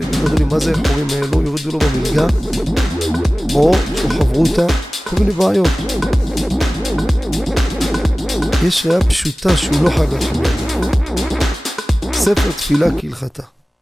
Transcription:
0.02 G#1, closed hi-hat, tambourine
0.13 snare, closed hi-hat, open hi-hat, tambourine
0.26 cross-stick, open hi-hat, tambourine
0.37 kick, closed hi-hat, tambourine
0.50 G#1, closed hi-hat, tambourine
0.61 closed hi-hat, open hi-hat, tambourine
0.74 cross-stick, closed hi-hat, tambourine
0.85 kick, snare, closed hi-hat, tambourine
0.98 closed hi-hat, tambourine
1.09 snare, closed hi-hat, open hi-hat, tambourine
1.22 cross-stick, snare, tambourine
1.33 E1, kick, closed hi-hat, tambourine
1.46 snare, closed hi-hat
1.57 closed hi-hat, open hi-hat, tambourine
1.70 closed hi-hat, tambourine
1.81 kick, snare, closed hi-hat, tambourine
1.94 E1, closed hi-hat, tambourine
2.05 closed hi-hat, open hi-hat, tambourine
2.18 E1, cross-stick, closed hi-hat, tambourine
2.29 kick, closed hi-hat, open hi-hat, tambourine
2.43 tambourine
2.53 closed hi-hat, open hi-hat, tambourine
2.66 G#1, closed hi-hat, tambourine
2.77 kick, snare, closed hi-hat, tambourine
2.90 E2, closed hi-hat, tambourine
3.01 closed hi-hat, open hi-hat, tambourine
3.14 cross-stick, tambourine
3.25 E1, kick, closed hi-hat, tambourine
3.38 closed hi-hat, tambourine
3.49 closed hi-hat, open hi-hat, tambourine
3.62 E1, closed hi-hat, tambourine
3.73 kick, snare, closed hi-hat, tambourine
3.86 E1, closed hi-hat, tambourine
3.96 snare, closed hi-hat, open hi-hat, tambourine
4.10 cross-stick, open hi-hat, tambourine
4.21 E1, kick, closed hi-hat, tambourine
4.34 closed hi-hat, tambourine
4.45 closed hi-hat, open hi-hat, tambourine
4.58 cross-stick, closed hi-hat, tambourine
4.69 kick, snare, closed hi-hat, tambourine
4.82 closed hi-hat, tambourine
4.93 snare, closed hi-hat, open hi-hat, tambourine
5.05 cross-stick, snare, tambourine
5.17 G#1, kick, closed hi-hat, tambourine
5.30 snare, closed hi-hat
5.40 closed hi-hat, open hi-hat, tambourine
5.54 closed hi-hat, tambourine
5.65 kick, snare, closed hi-hat, tambourine
5.78 G#1, closed hi-hat, tambourine
5.89 closed hi-hat, open hi-hat, tambourine
6.02 G#1, cross-stick, closed hi-hat, tambourine
6.13 kick, closed hi-hat, open hi-hat, tambourine
6.27 tambourine
6.37 closed hi-hat, open hi-hat, tambourine
6.50 B1, closed hi-hat, tambourine
6.61 kick, snare, closed hi-hat, tambourine
6.74 G#1, closed hi-hat, tambourine
6.85 closed hi-hat, open hi-hat, tambourine
6.98 cross-stick, tambourine
7.09 G#1, kick, closed hi-hat, tambourine
7.22 closed hi-hat, tambourine
7.32 closed hi-hat, open hi-hat, tambourine
7.46 G#1, closed hi-hat, tambourine
7.56 kick, snare, closed hi-hat, tambourine
7.70 G#1, closed hi-hat, tambourine
7.80 snare, closed hi-hat, open hi-hat, tambourine
7.94 cross-stick, open hi-hat, tambourine
8.05 kick, closed hi-hat, tambourine
8.18 G#1, closed hi-hat, tambourine
8.29 closed hi-hat, open hi-hat, tambourine
8.42 cross-stick, closed hi-hat, tambourine
8.53 kick, snare, closed hi-hat, tambourine
8.66 closed hi-hat, tambourine
8.76 snare, closed hi-hat, open hi-hat, tambourine
8.90 cross-stick, snare, tambourine
9.01 B1, kick, closed hi-hat, tambourine
9.14 snare, closed hi-hat
9.25 closed hi-hat, open hi-hat, tambourine
9.38 closed hi-hat, tambourine
9.48 kick, snare, closed hi-hat, tambourine
9.62 B1, closed hi-hat, tambourine
9.72 closed hi-hat, open hi-hat, tambourine
9.86 B1, cross-stick, closed hi-hat, tambourine
9.97 kick, closed hi-hat, open hi-hat, tambourine
10.11 tambourine
10.21 snare, closed hi-hat, open hi-hat, tambourine
10.34 D#2, closed hi-hat, tambourine
10.45 kick, snare, closed hi-hat, tambourine
10.57 B1, snare, closed hi-hat, tambourine
10.69 open hi-hat, tambourine
10.82 cross-stick, closed hi-hat, tambourine
10.93 B1, kick, closed hi-hat, tambourine
11.06 closed hi-hat, tambourine
11.17 snare, closed hi-hat, open hi-hat, tambourine
11.30 B1, closed hi-hat, tambourine
11.40 kick, snare, closed hi-hat, tambourine
11.54 closed hi-hat, tambourine
11.65 snare, closed hi-hat, open hi-hat, tambourine
11.78 cross-stick, open hi-hat, tambourine
11.89 kick, closed hi-hat, tambourine
12.02 B1, closed hi-hat, tambourine
12.13 snare, closed hi-hat, open hi-hat, tambourine
12.26 cross-stick, closed hi-hat, tambourine
12.37 kick, snare, closed hi-hat, tambourine
12.50 snare, closed hi-hat, tambourine
12.61 open hi-hat, tambourine
12.74 cross-stick, closed hi-hat, tambourine
12.85 G#1

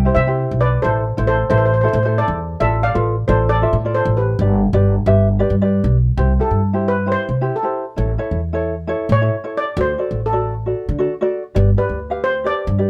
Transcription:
Already playing: E5 G5
0.05 E4 G4 C5
0.15 C3 C5 E5
0.27 E4 G4 C5
0.51 B1
0.61 B4 D5
0.82 A1 E4 A4 C5
1.17 A1 E4 A4 C5
1.27 A4 C5
1.50 A1 E4 A4 B4 C5
1.58 C5
1.65 C5
1.74 C5
1.81 E4 A4 C5
1.85 C5
1.93 A2 C5
2.03 E4 A4 C5
2.18 A4 D5
2.28 E2
2.60 A1 F4 A4 D5 E5
2.83 D5 F5
2.94 A1 F4 A4 B4
3.28 A1 F4 A4 C5 D5
3.49 A4 D5
3.62 F4 A4 E5
3.73 A2
3.85 F4 A4 D5
3.95 A4 C5
4.05 A1
4.17 G4 B4
4.39 G1 G4 B4 D5
4.73 G1 G4 B4 D5
5.06 G1 G4 B4 E5
5.39 G4 B4 D5
5.50 G2
5.61 G4 B4 D5
5.84 B1
6.17 C2 E4 G4 C5
6.39 E4 G4 A4
6.51 G2
6.73 E4 G4 C5
6.88 B4
7.06 E4 G4 C5
7.12 C5
7.29 C3
7.41 E4 G4 C5
7.56 A4
7.63 E4 G4 C5
7.96 A1 E4 A4 C#5
8.18 E4 A4 C#5
8.31 E2
8.53 E4 A4 C#5
8.87 E4 A4 C#5
9.09 A2 C#5
9.21 E4 A4 C#5
9.44 E4 A4 C#5
9.57 D5
9.77 D2 F#4 A4 D5
9.81 C5
9.98 F#4 A4 D5
10.11 A1
10.26 A4
10.33 F#4 A4 D5
10.66 F#4 A4 D5
10.89 D3
10.99 F#4 A4 D5
11.21 F#4 A4 D5
11.55 G1 G4 B4 D5
11.77 G4 B4 D5
11.89 D2
12.10 G4 B4 F5
12.24 C5
12.44 G4 B4 D5
12.67 G2
12.78 G4 B4 D5

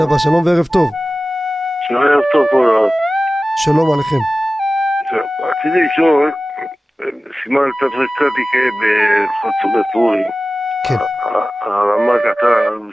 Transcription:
0.07 A5
0.71 A5
0.92 F#5
2.18 D5
2.59 E5
2.99 G5
3.42 A5
3.82 B5
4.20 A5
4.59 G5
5.04 F#5
7.65 B5
9.00 A5
9.43 G5
9.85 E5
10.28 F#5
11.94 D5
12.36 D5

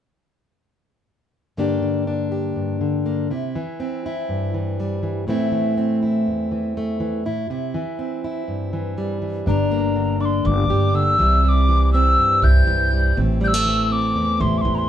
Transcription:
1.57 G2 D3 A#3 D4 G4
1.82 D3
2.07 D4
2.32 G4
2.56 G2
2.81 D3
3.06 A#3
3.31 C3 E4
3.55 E3
3.80 C4
4.06 E4
4.29 G2
4.54 E3
4.80 G3
5.03 E3
5.27 A2 E3 A3 C4 E4
5.52 E3
5.78 C4
6.03 E4
6.27 E2
6.51 E3
6.77 A3
7.00 E3
7.25 A2 E4
7.50 C3 E4
7.74 E3
7.99 C4
8.24 E4
8.48 G2
8.73 E3
8.98 G3
9.22 E3
9.46 G1 G2 D4 A#5
9.71 A#3
9.96 D3
10.20 D4 D6
10.25 C6
10.45 G1 G2 D6
10.70 G1 G4
10.94 D3 E6
11.19 C2 C3 E3 G3 C4 E4
11.44 G3 E6
11.49 D6
11.69 E3
11.93 C4 E6
12.18 G2
12.42 C2 E4 G6
12.67 C2 E3
12.93 G3
13.17 A1 A2 C4
13.41 G3 G6
13.48 E6
13.54 A3
13.65 E3
13.91 C4 D6
14.15 E2
14.40 A1 E4 C6
14.58 C6 D6
14.65 A1 E3
14.75 A#5 C6

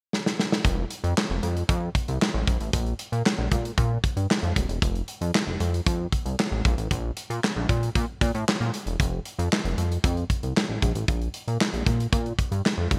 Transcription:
0.13 snare
0.26 snare
0.39 snare
0.52 snare
0.65 F1, kick, closed hi-hat
0.91 closed hi-hat
1.04 F2, closed hi-hat
1.18 snare, clap
1.30 F1
1.43 F2, closed hi-hat
1.57 closed hi-hat
1.69 F2, kick, closed hi-hat
1.95 kick, closed hi-hat
2.08 C2, closed hi-hat
2.22 snare, clap
2.34 A1
2.47 A#1, kick, closed hi-hat
2.60 A1, closed hi-hat
2.73 A#1, kick, closed hi-hat
2.86 closed hi-hat
2.99 closed hi-hat
3.12 A#2, closed hi-hat
3.26 snare, clap
3.38 A#1
3.52 A#2, kick, closed hi-hat
3.65 closed hi-hat
3.78 A#2, kick, closed hi-hat
4.04 kick, closed hi-hat
4.17 G2, closed hi-hat
4.31 snare, clap
4.43 F2, closed hi-hat
4.56 D#1, kick, closed hi-hat
4.69 E1, closed hi-hat
4.82 F1, kick, closed hi-hat
4.95 closed hi-hat
5.08 closed hi-hat
5.21 F2, closed hi-hat
5.35 snare, clap
5.47 F1
5.60 F2, closed hi-hat
5.74 closed hi-hat
5.86 F2, kick, closed hi-hat
6.12 kick, closed hi-hat
6.26 C2, closed hi-hat
6.40 snare, clap
6.52 A1
6.65 A#1, kick, closed hi-hat
6.78 A1, closed hi-hat
6.91 A#1, kick, closed hi-hat
7.17 closed hi-hat
7.30 A#2, closed hi-hat
7.44 snare, clap
7.56 A#1
7.69 A#2, kick, closed hi-hat
7.83 closed hi-hat
7.95 A#2, kick, closed hi-hat
8.21 A#2, kick, closed hi-hat
8.34 A2, closed hi-hat
8.49 snare, clap
8.60 A#2, closed hi-hat
8.74 closed hi-hat
8.86 E1, closed hi-hat
9.00 F1, kick, closed hi-hat
9.25 closed hi-hat
9.39 F2, closed hi-hat
9.53 snare, clap
9.65 F1, closed hi-hat
9.78 F2, closed hi-hat
9.92 closed hi-hat
10.04 F2, kick, closed hi-hat
10.17 closed hi-hat
10.30 kick, closed hi-hat
10.43 C2, closed hi-hat
10.57 snare, clap
10.69 A1
10.82 A#1, kick, closed hi-hat
10.95 A1, closed hi-hat
11.08 A#1, kick, closed hi-hat
11.21 closed hi-hat
11.34 closed hi-hat
11.48 A#2, closed hi-hat
11.61 snare, clap
11.73 A#1, closed hi-hat
11.86 A#2, kick, closed hi-hat
12.00 closed hi-hat
12.12 A#2, kick, closed hi-hat
12.26 closed hi-hat
12.39 kick, closed hi-hat
12.51 G2, closed hi-hat
12.66 snare, clap
12.78 F2
12.91 D#1, kick, closed hi-hat

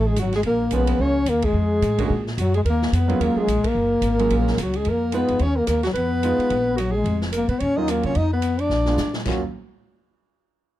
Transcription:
Already playing: A1 A3
0.06 G#3 G#4
0.16 G#1 F#4, hi-hat pedal, ride
0.21 F#3
0.32 G#4, snare, ride
0.37 G#3
0.43 A#1 A#3 A#4, ride
0.71 B1 F3 G#3 A#3 B3 C#4 F4, hi-hat pedal, ride
0.75 B4
0.87 ride
0.99 C#2 C#4 C#5
1.26 D#2 A#3 A#4, hi-hat pedal, ride
1.42 G#3 G#4, kick, ride
1.53 F2
1.82 A2, hi-hat pedal, ride
1.98 D3 G#3 A#3 C#4 F#4, kick, ride
2.10 A#2
2.27 snare
2.38 F#2 F#3 F#4, hi-hat pedal, ride
2.54 G#3 G#4, ride
2.65 D#2 A#4, ride
2.70 A#3
2.82 snare
2.92 F2 B3 B4, hi-hat pedal, ride
3.08 F#3 G#3 A#3 C#4 F4, ride
3.20 D#2 A#3 A#4, ride
3.36 G#4, muted upright bass stroke
3.40 G#3
3.47 A#1, hi-hat pedal, ride
3.64 A#4, muted upright bass stroke, kick, ride
3.69 A#3
3.75 F#1
4.01 G#1, hi-hat pedal, ride
4.19 F#3 G#3 A#3 C#4 F4, ride
4.30 A#1, ride
4.47 snare
4.58 C#2, hi-hat pedal, ride
4.63 F#3 F#4
4.74 G#4, ride
4.80 G#3
4.85 F2 A#4, ride
4.91 A#3
5.12 G#3 B3 D#4 F4 B4, hi-hat pedal, ride
5.17 B3
5.28 F2, ride
5.39 D#2 C#5, ride
5.44 C#4
5.56 A#3 A#4
5.67 D#2 A#3 A#4, cross-stick, hi-hat pedal, ride
5.83 F#3 F#4, snare, ride
5.94 F2 B4, ride
5.98 B3
6.23 G#3 B3 D#4 F4, hi-hat pedal, ride
6.38 muted upright bass stroke, ride
6.50 A#1, ride
6.77 F#3 F#4, cross-stick, hi-hat pedal, ride
6.91 G#3 G#4
7.04 F1, ride
7.21 snare
7.32 A#4, hi-hat pedal, ride
7.36 A#3
7.48 A#2 B3 B4, ride
7.59 D#2 C#4 C#5, ride
7.77 F#3 A#3 C#4 D#4 F4 D#5
7.88 A#3 A#4, cross-stick, hi-hat pedal, ride
8.03 C3 C#5, ride
8.08 C#4
8.15 F2 D#4 D#5, ride
8.33 B3 B4
8.42 hi-hat pedal, ride
8.59 D4 D5, ride
8.70 A#1, snare
8.86 G#3 B3 D4 F4, snare
8.97 A#2, snare, hi-hat pedal
9.14 snare
9.25 D#2 F#3 A#3 C#4 F4 F#4, kick, snare, crash

